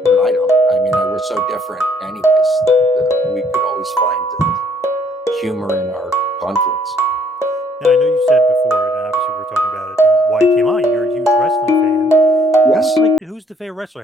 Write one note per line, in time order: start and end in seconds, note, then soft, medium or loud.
0.06 2.64 B4 medium
0.49 1.19 D#5 soft
0.93 1.63 D#6 soft
1.37 1.80 C#6 soft
1.80 2.50 D#6 soft
2.24 2.67 D#5 soft
2.67 5.23 B4 medium
3.11 3.80 C#5 soft
3.54 4.24 C#6 medium
3.97 4.41 B5 soft
4.41 5.10 C#6 medium
4.84 5.27 C#5 soft
5.27 7.81 A#4 medium
5.69 6.38 C#5 medium
6.12 6.82 C#6 medium
6.56 6.99 B5 soft
6.98 7.68 C#6 medium
7.42 7.85 C#5 soft
7.85 10.37 B4 medium
8.28 8.97 D#5 medium
8.71 9.39 D#6 medium
9.13 9.56 C#6 soft
9.56 10.24 D#6 medium
9.98 10.41 D#5 medium
10.41 11.65 F4 medium
10.84 11.25 D5 medium
11.26 11.65 D5 medium
11.26 11.65 G#5 medium
11.68 12.93 D#4 medium
12.11 12.53 D#5 medium
12.54 12.93 D#5 medium
12.54 12.93 F#5 medium
12.97 13.18 D#4 medium